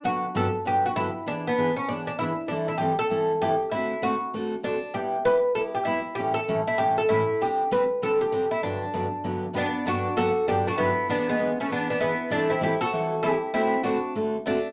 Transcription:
X:1
M:4/4
L:1/8
Q:"Swing" 1/4=196
K:G
V:1 name="Oud"
F2 A2 G F E2 | D B,2 ^C D D E2 | D E G A3 G2 | E2 F2 z2 D2 |
G2 B2 A G E2 | G A2 E G A E2 | G2 B2 A G2 E | D6 [B,D]2 |
[DF]2 [FA]2 [DG] [DF] [B,E]2 | [B,D] [^G,B,]2 [A,^C] [B,D] [B,D] [B,E]2 | [A,D] [CE] [EG] [FA]3 [EG]2 | [CE]2 [DF]2 z2 [A,D]2 |]
V:2 name="Steel-string acoustic guitar"
[G,,D,F,B,DG] z [G,,D,F,B,DG] z [G,,D,F,B,DG] z [G,,D,F,B,DG] z | [E,B,D^G] z [E,B,DG] z [E,B,DG] z [E,B,DG] z | [E,G,CEA] z [E,G,CEA] z [E,G,CEA] z [E,G,CEA] z | [D,A,CFA] z [D,A,CFA] z [D,A,CFA] z [D,A,CFA] z |
[G,B,EG] z [G,B,EG] z [G,B,EG] z [G,B,EG] z | [A,,E,G,^CEA] z [A,,E,G,CEA] z [A,,E,G,CEA] z [A,,E,G,CEA] z | [D,G,CDG] z [D,G,CDG] z [D,G,CDG] z [D,G,CDG] z | [G,,D,F,B,DG] z [G,,D,F,B,DG] z [G,,D,F,B,DG] z [G,,D,F,B,DG] z |
[G,,D,F,B,DG] z [G,,D,F,B,DG] z [G,,D,F,B,DG] z [G,,D,F,B,DG] z | [E,B,D^G] z [E,B,DG] z [E,B,DG] z [E,B,DG] z | [E,G,CEA] z [E,G,CEA] z [E,G,CEA] z [E,G,CEA] z | [D,A,CFA] z [D,A,CFA] z [D,A,CFA] z [D,A,CFA] z |]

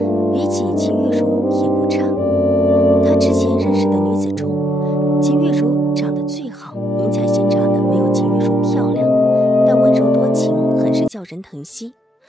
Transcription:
X:1
M:3/4
L:1/8
Q:1/4=82
K:Gm
V:1 name="French horn"
F2 E2 G2 | d3 c B z | A4- A z | d3 c B2 |
e3 d E2 |]
V:2 name="French horn"
D2 C2 E2 | C4 D2 | D4- D z | D6 |
C6 |]
V:3 name="French horn"
A, G, A, B, C2 | A,4 G,2 | ^F,4- F, z | G,6 |
A,6 |]
V:4 name="French horn" clef=bass
G,,6 | ^F,,4 G,,2 | D,4- D, z | B,,6 |
C,6 |]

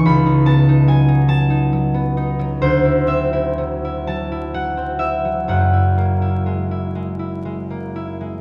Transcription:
X:1
M:6/8
L:1/16
Q:3/8=42
K:F#mix
V:1 name="Harp"
b2 =a2 g2 a6 | =c2 e4 =a2 f2 e2 | f12 |]
V:2 name="Harp"
[C,,B,D] D B, D F, D F, D F, B, D F, | =D,, E =C E F, E F, E F, C E F, | [F,,,F,,] E A, E G, E G, E G, A, E G, |]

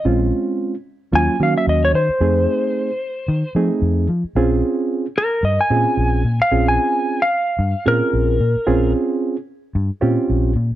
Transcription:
X:1
M:4/4
L:1/16
Q:"Swing 16ths" 1/4=111
K:Bbm
V:1 name="Electric slide guitar"
z8 a2 f =e _e d c2- | c8- c2 z6 | z6 B2 e a6 f- | f a4 f4- f B6- |
B2 z12 z2 |]
V:2 name="Reed electric piano"
[A,CDF]4- [A,CDF] z3 [G,B,DF]2 [G,B,DG]4 z2 | [=A,CE^G]4- [A,CEG] z4 z [A,CEG]4 z2 | [CDFA]4- [CDFA] z4 z [CDFA]4 z2 | [CDFA]4- [CDFA] z4 z [CDFA]4 z2 |
[CDFA]4- [CDFA] z4 z [CDF=G]4 z2 |]
V:3 name="Fingered electric bass" clef=bass
B,,,2 z6 E,, z E, z E,,2 E, z | F,,2 z6 E, z F, z F,,2 F, z | B,,,2 z6 =G,, z B,, z B,,,2 B,, z | B,,,2 z6 =G,, z B,, z B,,,2 B,, z |
B,,,2 z6 =G,, z B,, z B,,,2 B,, z |]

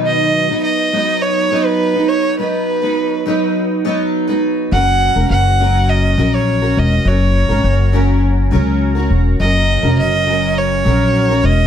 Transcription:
X:1
M:4/4
L:1/16
Q:1/4=103
K:B
V:1 name="Violin"
d4 d4 c3 B3 c2 | B8 z8 | f4 f4 d3 c3 d2 | c8 z8 |
d4 d4 c6 d2 |]
V:2 name="Steel-string acoustic guitar"
[B,,D,F,B,DB]3 [F,B,DB]3 [F,B,DB]4 [F,B,DB]3 [F,B,DB]3 | [F,B,DB]3 [F,B,DB]3 [F,B,DB]4 [F,B,DB]3 [F,B,DB]3 | [F,CFA]3 [CFA]3 [F,CFA]4 [F,CFA]3 [CFA]3 | [F,CFA]3 [CFA]3 [F,CFA]4 [F,CFA]3 [CFA]3 |
[F,CFA]3 [CFA]3 [F,CFA]4 [F,CFA]3 [CFA]3 |]
V:3 name="Upright bass" clef=bass
z16 | z16 | F,,,3 E,,, F,,,6 A,,,4 E,,,2 | F,,,3 G,,, F,,,6 C,,4 E,,,2 |
F,,,3 E,,, F,,,6 A,,,4 E,,,2 |]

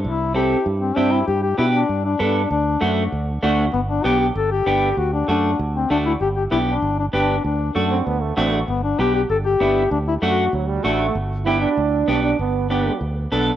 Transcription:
X:1
M:4/4
L:1/16
Q:1/4=194
K:G
V:1 name="Duduk"
E4 G4 z2 C2 D2 E2 | G2 G2 E2 D4 D2 D4 | D4 z12 | B,2 D2 G2 G2 A2 G6 |
F2 D2 D4 z2 C2 D2 E2 | G2 G2 E2 D4 D2 D4 | D4 z12 | B,2 D2 G2 G2 A2 G6 |
D2 E2 F4 z8 | z16 | z16 |]
V:2 name="Clean electric guitar"
z4 [CEA]2 z6 [CEG]2 z2 | z4 [B,DG]2 z6 [B,DA]2 z2 | z4 [A,DF]2 z6 [A,DF]2 z2 | z4 [B,DG]2 z6 [B,DG]2 z2 |
z4 [A,DF]2 z6 [A,DF]2 z2 | z4 [B,DG]2 z6 [B,DG]2 z2 | z4 [A,DF]2 z6 [A,DF]2 z2 | z4 [B,DG]2 z6 [B,DE]2 z2 |
z4 [A,DF]2 z6 [A,DF]2 z2 | z4 [B,DG]2 z6 [B,DG]2 z2 | z4 [B,DG]2 z6 [B,DA]2 z2 |]
V:3 name="Trombone"
z16 | z16 | z16 | z16 |
z16 | z16 | z4 A,2 C2 B,2 A,2 C3 z | z16 |
z8 F,2 G,2 A,4 | z4 E2 D8 D2 | B,4 B,4 z8 |]
V:4 name="Fingered electric bass" clef=bass
C,,8 G,,4 G,,4 | G,,4 B,,4 G,,4 G,,4 | D,,4 F,,4 D,,4 D,,4 | G,,,4 B,,,4 G,,,4 G,,,4 |
D,,4 F,,4 D,,4 D,,4 | G,,,4 B,,,4 G,,,4 G,,,4 | D,,4 F,,4 D,,4 A,,,4 | G,,,4 B,,,4 G,,,4 G,,,4 |
D,,4 F,,4 D,,4 A,,,4 | G,,,8 D,,4 B,,,4 | G,,,8 D,,4 B,,,4 |]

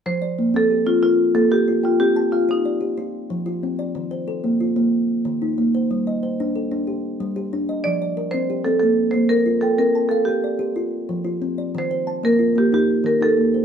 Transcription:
X:1
M:12/8
L:1/8
Q:3/8=123
K:Fmix
V:1 name="Marimba"
c3 A2 F F2 A G2 F | G2 F E4 z4 z | z12 | z12 |
d3 c2 A A2 c B2 A | B2 A G4 z4 z | c3 B2 G G2 B A3 |]
V:2 name="Kalimba"
z d B,2 G2 B3 B2 g- | g a f2 d2 F3 F2 d- | d c A2 F3 z2 E2 c- | c e c2 A2 G3 G2 e- |
e d B2 G2 B,3 B2 g- | g a f2 d2 F3 F2 d- | d c a2 F2 E3 E2 c |]
V:3 name="Kalimba"
F,2 z C2 C z2 B,2 F2 | C2 z G2 G z2 F,2 C2 | E,2 z B,2 B,2 z E,2 B,2 | G,2 z D2 D2 z G,2 D2 |
F,2 z C2 C z2 B,2 F2 | C2 z G2 G z2 F,2 C2 | E,2 z B,2 B,2 z E,2 B,2 |]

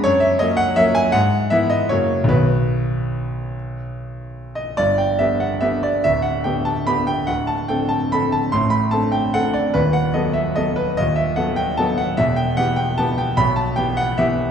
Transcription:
X:1
M:3/4
L:1/8
Q:1/4=148
K:B
V:1 name="Grand piano"
c e d f e g | f2 e d c2 | B6- | B4- B d |
[K:G] d g e f e d | e f g a b g | f a g a b a | c' b a g f d |
B f ^d e d B | ^d e f g a f | e g f g a g | b a g f e z |]
V:2 name="Grand piano"
F,,2 [F,A,C]2 [F,A,C]2 | G,,2 [E,B,E]2 [F,,C,A,F]2 | [B,,,D,B,F]6- | [B,,,D,B,F]6 |
[K:G] [G,,,G,,]2 [D,B,G]2 [D,B,G]2 | [D,,,D,,]2 [D,B,G]2 [D,B,G]2 | [D,,,D,,]2 [D,CA]2 [D,CA]2 | [A,,,A,,]2 [D,CA]2 [D,CA]2 |
[^D,,,^D,,]2 [F,B,A]2 [F,B,A]2 | [^D,,,^D,,]2 [F,B,A]2 [F,B,A]2 | [E,,,E,,]2 [E,B,G]2 [E,B,G]2 | [B,,,B,,]2 [E,B,G]2 [E,B,G]2 |]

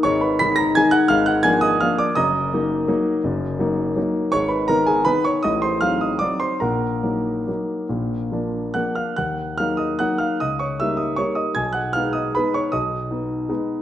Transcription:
X:1
M:3/4
L:1/8
Q:1/4=159
K:Ebm
V:1 name="Grand piano"
[dd'] [cc'] [c'c''] [bb'] [aa'] [gg'] | [ff'] [gg'] [aa'] [ee'] [ff'] [=d=d'] | [ebe']6- | [ebe']4- [ebe'] z |
[dd'] [cc'] [Bb] [Aa] [cc'] [dd'] | [ee'] [=c=c'] [ff'] [ee'] [=d=d'] [cc'] | [Bgb]6- | [Bgb]4 [gg'] [ff'] |
[gg']2 [ff'] [ee'] [gg'] [ff'] | [ee'] [dd'] [_f_f'] [ee'] [dd'] [ee'] | [aa'] [gg'] [ff'] [ee'] [cc'] [dd'] | [ee']3 z3 |]
V:2 name="Grand piano"
[A,,,A,,]2 [E,A,E]2 [E,A,E]2 | [A,,,A,,]2 [F,B,=D]2 [F,B,D]2 | [G,,,G,,]2 [G,B,E]2 [G,B,E]2 | [G,,,G,,]2 [G,B,E]2 [G,B,E]2 |
[A,,,A,,]2 [E,CE]2 [E,CE]2 | [=A,,,=A,,]2 [^F,=CE]2 [F,CE]2 | [B,,,B,,]2 [G,B,E]2 [G,B,E]2 | [B,,,B,,]2 [F,B,=D]2 [F,B,D]2 |
E,,2 [G,B,E]2 [G,B,E]2 | D,,2 [=G,B,E]2 [G,B,E]2 | C,,2 [A,CE]2 [A,CE]2 | C,,2 [CE]2 [A,CE]2 |]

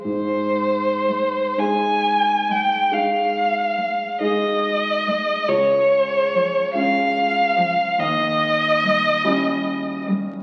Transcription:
X:1
M:12/8
L:1/8
Q:3/8=47
K:Ab
V:1 name="Violin"
c3 a2 g f3 e3 | d3 f3 e4- e z |]
V:2 name="Grand piano"
A,,3 [A,EA]3 [A,EA]3 [A,EA]3 | D,,3 [A,DF]3 E,,3 [G,D_F]3 |]
V:3 name="Cello" clef=bass
z2 A, z2 A, z2 A, z2 A, | z2 F, z2 F, z2 G, z2 G, |]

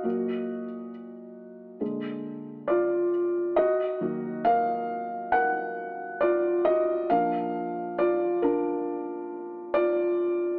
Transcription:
X:1
M:4/4
L:1/8
Q:1/4=68
K:Bbphr
V:1 name="Felt piano"
[^F^d]2 z4 [=F=d]2 | [K:Ebm] [Ge]2 [Bf]2 [Bg]2 [F=d] [Ge] | [Bf]2 [F=d] [=DB]3 [Fd]2 |]
V:2 name="Felt piano" clef=bass
[B,,G,B,] z3 [B,,=D,A,]3 z | [K:Ebm] z [E,G,B,]6- [E,G,B,] | [B,,F,=D]8 |]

